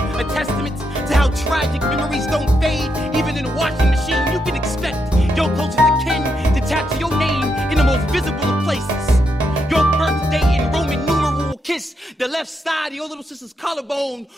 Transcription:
Already playing: G#1 G2 D5
0.00 G3 A#3 D#4 A#4 C5 D#5
0.14 D#4 A#4 C5 D#5, pandeiro, surdo
0.29 F3 B3 D4 A#4 C5 D#5, pandeiro, shaker
0.48 G1 G2 F4 G4 B4 D5, pandeiro, tamborim, shaker, surdo
0.66 muted cavaquinho stroke, pandeiro, shaker
0.80 F4 G4 B4 D5, pandeiro
0.95 F3 B3 D4 G4 B4 D5, pandeiro, tamborim, shaker, surdo
1.14 D2 D3, pandeiro, tamborim, shaker, surdo
1.32 G4 B4 D5, pandeiro, shaker
1.46 F3 B3 D4 F4 G4 B4 D5, pandeiro, tamborim, shaker
1.62 D#2 G4 B4 D5, pandeiro, tamborim, shaker, surdo
1.81 G#1 G#2 G3 C4 D#4 G4 C5 D#5 F5 G#5, pandeiro, shaker, surdo
1.98 C5 D#5 G#5, pandeiro, tamborim, shaker
2.13 G3 C4 D#4 G5, muted cavaquinho stroke, pandeiro
2.28 G#1 C5 D#5 G#5, pandeiro, shaker, surdo
2.47 G#1 D#3, pandeiro, shaker, surdo
2.65 G3 C4 D#4 C5 D#5 G#5, pandeiro, tamborim, shaker
2.79 G4 C5 D#5 G#5, pandeiro, shaker, surdo
2.94 F3 C4 D#4 C5 D#5 G#5, pandeiro, shaker
3.14 A1 A2 F4 A4 C5 D#5, pandeiro, tamborim, shaker, surdo
3.31 muted cavaquinho stroke, pandeiro, shaker
3.45 F4 A4 C5 D#5, pandeiro
3.60 F3 C4 D#4 A4 C5 D#5, pandeiro, tamborim, shaker, surdo
3.79 C2 A2 G5, pandeiro, tamborim, shaker, surdo
3.97 A4 C5 D#5, pandeiro, shaker
4.11 F3 C4 D#4 F4 A4 C5 D#5 A5, pandeiro, tamborim, surdo
4.26 A1 A4 C5 D#5, pandeiro, tamborim, shaker, surdo
4.45 A#1 A#2 F3 G#3 D#4 F4 A#4 D#5 G#5, pandeiro, shaker, surdo
4.63 F3 G#3 D#4 A#4 D#5 G#5, pandeiro, tamborim, shaker
4.78 muted cavaquinho stroke, pandeiro, shaker
4.91 A#1 A#4 D#5 G#5, pandeiro, shaker, surdo
5.12 F2 F3 G#3 D#4, pandeiro, shaker, surdo
5.29 A#4 D#5 G#5, pandeiro, tamborim, shaker
5.43 F3 G#3 D#4 F4 A#4 D#5 G#5, pandeiro, surdo
5.59 A#4 D#5 G#5, pandeiro, shaker
5.77 C2 C3 G3 A#3 D#4 A#4 C5 D#5 A#5, pandeiro, tamborim, shaker, surdo
5.95 muted cavaquinho stroke, pandeiro, shaker
6.08 G3 A#3 D#4 A#4 C5 D#5 G5, pandeiro, shaker
6.24 A#4 C5 D#5, pandeiro, tamborim, shaker, surdo
6.44 G2, pandeiro, tamborim, shaker, surdo
6.61 G3 A#3 D#4 A#4 C5 D#5, pandeiro, shaker
6.75 D#4 A#4 C5 D#5, pandeiro, tamborim, surdo
6.90 G#1 A#4 C5 D#5, pandeiro, tamborim, shaker, surdo
7.10 G1 G2 G3 B3 D4 G4 B4 D5, pandeiro, shaker, surdo
7.28 G4 B4 D5, pandeiro, tamborim, shaker
7.42 G3 B3 D4 G5, muted cavaquinho stroke, pandeiro, shaker
7.57 G1 G4 B4 D5, pandeiro, shaker, surdo
7.76 D2 D3 F5, pandeiro, shaker, surdo
7.94 G3 B3 D4 G4 B4 D5, pandeiro, tamborim, shaker
8.08 D4 G4 B4 D5, pandeiro, shaker, surdo
8.23 G3 B3 D4 G4 B4 D5, pandeiro, shaker
8.42 G2 G3 B3 D4 G4 B4 D5, pandeiro, tamborim, shaker, surdo
8.60 muted cavaquinho stroke, pandeiro, shaker
8.74 G1 D4 G4 B4 D5, pandeiro, shaker
8.89 G3 B3 D4 G4 B4 D5, pandeiro, tamborim, shaker, surdo
9.08 B1 D3, pandeiro, tamborim, shaker, surdo
9.26 G4 B4 D5, pandeiro, shaker
9.40 D2 G3 B3 D4 G4 B4 D5, pandeiro, tamborim
9.56 G4 B4 D5, pandeiro, tamborim, shaker, surdo
9.75 D#2 D#3 G3 A#3 D4 G4 D5 D#5, pandeiro, shaker, surdo
9.92 G4 D5 D#5, pandeiro, tamborim, shaker
10.07 G3 A#3 D4 G5, muted cavaquinho stroke, pandeiro, shaker
10.21 D#2 G4 D5 D#5, pandeiro, shaker, surdo
10.41 D#2 A#2 F5, pandeiro, shaker, surdo
10.58 G3 A#3 D4 G4 D5 D#5, pandeiro, tamborim, shaker
10.72 D4 G4 D5 D#5, pandeiro, surdo
10.87 G3 B3 D4 G4 D5 D#5, pandeiro, shaker
11.07 D2 D3 D4 G4 B4 D5, pandeiro, tamborim, shaker, surdo
11.25 muted cavaquinho stroke, pandeiro, shaker
11.39 D4 G4 B4 D5, pandeiro

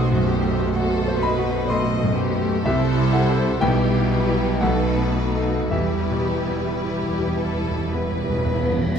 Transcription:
Already playing: B1 B2 A3 F#4 C5 F#5 D#6
0.12 F#2
0.27 G4
0.44 A3
0.74 F#4 A4
1.08 C5
1.21 B4 D#5 B5
1.39 F#4
1.69 A3 D#5 C6
2.03 F#2
2.16 G4
2.35 A3
2.63 C2 C3 G3 E4 G4 A4 C5 E5
2.98 G3
3.13 A4 F#5
3.30 E4 C5
3.60 B1 B2 G3 E4 G4 B4 G5
3.95 B3
4.10 B4
4.28 E4 G4
4.60 B1 A3 D#4 A4 B4 F#5
4.98 B3
5.14 F#4
5.34 D#4 A4
5.70 E1 E2 G3 E4 G4 B4 E5
5.81 E2
5.90 E2
5.99 E2
6.08 E2 B2
6.17 E2
6.25 E2
6.33 E2
6.42 E2
6.47 B3
6.51 E2
6.60 E2
6.68 E2
6.76 E2
6.83 E2 E4 G4
6.94 E2
7.02 E2
7.10 E2
7.19 E2 G4
7.27 E2
7.36 E2 A4
7.45 E2
7.54 E2 E4
7.63 E2
7.71 E2
7.79 E2
7.87 E2
7.93 E2 B3 B4
8.03 E2
8.12 E2
8.21 E2
8.29 E2 B2
8.38 E2
8.46 E2
8.55 E2
8.63 E2 B3
8.71 E2
8.78 E2
8.86 E2

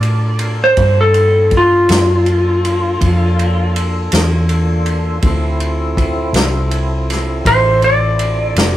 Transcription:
Already playing: A2 D4 F4 A4 A#4 D5
0.03 ride
0.39 ride
0.64 C5
0.77 G2 A#3 D4 F4 A4, kick, ride
1.01 A4
1.14 ride
1.51 kick, ride
1.57 F4
1.89 F#2, snare, ride
2.26 ride
2.65 ride
3.01 F2, kick, ride
3.39 ride
3.76 ride
4.12 E2, snare, ride
4.49 ride
4.86 ride
5.21 D2 C4 E4 F4 A4, kick, ride
5.60 ride
5.97 kick, ride
6.33 C2, snare, ride
6.71 ride
7.10 snare, ride
7.45 A1 C5, kick, ride
7.82 D5, ride
8.19 ride
8.55 F1, snare, ride

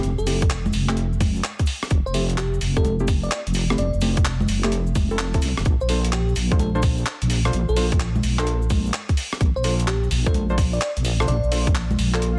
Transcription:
0.03 F1, closed hi-hat, cabasa
0.18 F1 A4, cabasa
0.27 A3 C4 E4 G4, open hi-hat, cabasa
0.41 kick, closed hi-hat, cabasa
0.49 clap, closed hi-hat, cabasa
0.66 high conga, cabasa
0.73 F1, open hi-hat, cabasa
0.89 A3 C4 E4 G4, clap, closed hi-hat, cabasa
0.97 closed hi-hat, cabasa
1.13 cabasa
1.20 kick, open hi-hat, high conga, cabasa
1.36 cabasa
1.44 clap, cabasa
1.59 kick, closed hi-hat, cabasa
1.66 open hi-hat, cabasa
1.83 cross-stick, open hi-hat, cabasa
1.90 F1, kick, closed hi-hat, cabasa
2.06 F1 C5, cabasa
2.14 A3 C4 E4 G4, open hi-hat, cabasa
2.30 closed hi-hat, cabasa
2.38 G4, clap, closed hi-hat, cabasa
2.54 cabasa
2.61 F1, open hi-hat, cabasa
2.76 A3 C4 E4 G4 A4, kick, closed hi-hat, cabasa
2.85 closed hi-hat, high conga, cabasa
2.99 A3 C4 E4 G4, cabasa
3.08 kick, open hi-hat, cabasa
3.23 D5, cabasa
3.31 clap, closed hi-hat, cabasa
3.47 F1, closed hi-hat, cabasa
3.54 open hi-hat, cabasa
3.70 A3 C4 E4 G4, cross-stick, closed hi-hat, cabasa
3.78 F1 D5, closed hi-hat, cabasa
3.94 F1, cabasa
4.01 A3 C4 E4 G4, open hi-hat, cabasa
4.17 kick, closed hi-hat, cabasa
4.25 clap, closed hi-hat, cabasa
4.40 high conga, cabasa
4.48 F1, open hi-hat, cabasa
4.64 A3 C4 E4 G4, clap, cabasa
4.72 closed hi-hat, cabasa
4.87 cabasa
4.95 F1, kick, open hi-hat, high conga, cabasa
5.11 A3 C4 E4 A4, cabasa
5.19 clap, closed hi-hat, cabasa
5.34 A3 C4 E4 A4, kick, closed hi-hat, cabasa
5.42 C2, open hi-hat, cabasa
5.57 F1, cross-stick, open hi-hat, cabasa
5.65 A#1, kick, closed hi-hat, cabasa
5.81 A#1 C5, cabasa
5.89 D4 F4 A4 C5, open hi-hat, cabasa
6.05 closed hi-hat, cabasa
6.12 G4, clap, cabasa
6.29 cabasa
6.36 A#1, open hi-hat, cabasa
6.51 D4 F4 A4 C5, kick, closed hi-hat, cabasa
6.59 A4, closed hi-hat, high conga, cabasa
6.75 D4 F4 A4 C5, cabasa
6.82 kick, open hi-hat, cabasa
6.98 cabasa
7.06 clap, closed hi-hat, cabasa
7.21 A#1, closed hi-hat, cabasa
7.30 open hi-hat, cabasa
7.45 D4 F4 A4 C5, cross-stick, cabasa
7.53 A#1, closed hi-hat, cabasa
7.69 A#1 A4, cabasa
7.76 D4 F4 A4 C5, open hi-hat, cabasa
7.92 kick, closed hi-hat, cabasa
7.99 clap, closed hi-hat, cabasa
8.15 high conga, cabasa
8.23 A#1, open hi-hat, cabasa
8.39 D4 F4 A4 C5, clap, closed hi-hat, cabasa
8.46 closed hi-hat, cabasa
8.62 cabasa
8.70 kick, open hi-hat, high conga, cabasa
8.86 cabasa
8.94 clap, cabasa
9.09 kick, closed hi-hat, cabasa
9.17 open hi-hat, cabasa
9.33 cross-stick, open hi-hat, cabasa
9.41 A#1, kick, closed hi-hat, cabasa
9.56 A#1 C5, cabasa
9.64 D4 F4 A4 C5, open hi-hat, cabasa
9.79 closed hi-hat, cabasa
9.87 G4, clap, closed hi-hat, cabasa
10.03 cabasa
10.11 A#1, open hi-hat, cabasa
10.26 D4 F4 A4 C5, kick, closed hi-hat, cabasa
10.34 closed hi-hat, high conga, cabasa
10.50 D4 F4 A4 C5, cabasa
10.58 kick, open hi-hat, cabasa
10.73 D5, cabasa
10.81 clap, cabasa
10.97 A#1, closed hi-hat, cabasa
11.05 open hi-hat, cabasa
11.20 D4 F4 A4 C5, cross-stick, closed hi-hat, cabasa
11.28 A#1 D5, closed hi-hat, cabasa
11.43 A#1, cabasa
11.52 D4 F4 A4 C5, open hi-hat, cabasa
11.67 kick, closed hi-hat, cabasa
11.75 clap, closed hi-hat, cabasa
11.90 high conga, cabasa
11.98 A#1, open hi-hat, cabasa
12.14 D4 F4 A4 C5, clap, cabasa
12.22 closed hi-hat, swell, cabasa

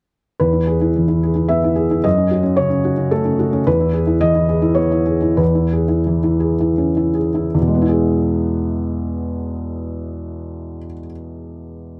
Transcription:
0.40 E2 B4
0.53 E4
0.67 G#4
0.81 E4
0.96 E3
1.08 E4
1.23 G#4
1.36 E4
1.48 B3 E5
1.64 E4
1.76 G#4
1.91 E4
2.04 F#2 D#5
2.18 C#4
2.31 F#4
2.43 C#4
2.57 C#3 C#5
2.70 C#4
2.85 F#4
2.97 C#4
3.11 A3 A4
3.25 C#4
3.39 F#4
3.53 C#4
3.67 E2 B4
3.80 E4
3.93 G#4
4.07 E4
4.21 E3 D#5
4.35 E4
4.49 G#4
4.62 E4
4.75 B3 C#5
4.92 E4
5.06 G#4
5.22 E4
5.37 E2 B4
5.55 E4
5.73 G#4
5.88 E4
6.07 E3
6.23 E4
6.40 G#4
6.61 E4
6.78 C#4
6.97 E4
7.15 G#4
7.35 E4
7.54 E2
7.61 B2
7.68 G#3
7.75 B3
7.82 E4
7.89 G#4

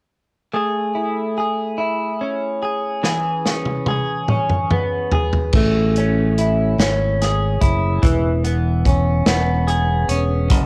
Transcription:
0.54 A3 G#4
0.95 E4
1.38 G#4
1.78 E4
2.21 C#4
2.62 G#4
3.03 E3 G#4, snare
3.45 C#4, snare
3.65 high tom
3.86 G#4, high tom
4.28 C#4, mid tom
4.50 mid tom
4.71 B3, mid tom
5.11 G#4, floor tom
5.33 floor tom
5.53 A1 A3, kick, crash
5.96 C#4, closed hi-hat
6.38 E4, closed hi-hat
6.78 G#1 C#4, snare, closed hi-hat
7.21 G#4, snare, closed hi-hat
7.61 F#1 E4, kick, closed hi-hat
8.03 E1 E3, kick, closed hi-hat
8.44 B3, closed hi-hat
8.85 C#4, kick, closed hi-hat
9.26 E1 B3, snare, closed hi-hat
9.67 G#4, closed hi-hat
10.09 E1 C#4, closed hi-hat
10.50 F#1 F#2, kick, closed hi-hat

